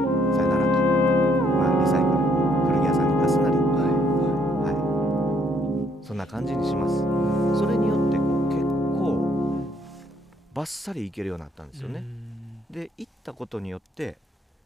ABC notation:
X:1
M:4/4
L:1/8
Q:1/4=34
K:Db
V:1 name="Flugelhorn"
c2 A4- A z | F8 |]
V:2 name="French horn section"
C6 C z | D8 |]
V:3 name="Euphonium" clef=bass
F,2 E,4 A, z | A,8 |]
V:4 name="Trombone" clef=bass
A,2 G, F,3 E, z | F,8 |]
V:5 name="Tuba" clef=bass
D,,6- D,, z | D,,8 |]